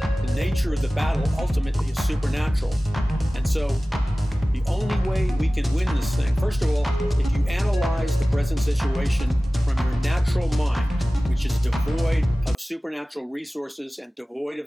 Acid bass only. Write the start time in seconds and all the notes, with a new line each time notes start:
0.03 G#3
0.17 G#2
0.28 G#2
0.42 G#2
0.77 G#2
0.90 G#2
1.01 G#3
1.15 D#3
1.25 G#2
1.39 B3
1.74 G#2
1.99 G#3
2.12 G#2
2.23 G#2
2.37 G#2
2.72 G#2
2.86 G#2
2.96 G#3
3.10 D#3
3.20 G#2
3.34 B3
3.69 G#2
3.94 G#3
4.07 G#2
4.18 G#2
4.32 G#2
4.67 G#2
4.81 B2
4.91 G#2
5.05 B2
5.16 D#3
5.29 B3
5.64 A#2
5.89 A#3
6.02 A#2
6.13 A#2
6.27 A#2
6.38 A#2
6.62 A#2
6.86 A#3
7.00 F3
7.11 A#2
7.24 C#4
7.59 A#2
7.84 A#3
7.98 A#2
8.08 A#2
8.22 A#2
8.33 A#2
8.57 A#2
8.81 A#3
8.95 F3
9.06 A#2
9.19 C#4
9.55 A#2
9.79 A#3
9.93 A#2
10.03 A#2
10.17 A#2
10.28 A#2
10.52 A#2
10.76 A#3
10.90 F3
11.01 A#2
11.15 C#4
11.50 A#2
11.74 A#3
11.88 A#2
11.98 A#2
12.12 A#2
12.23 A#2
12.47 A#2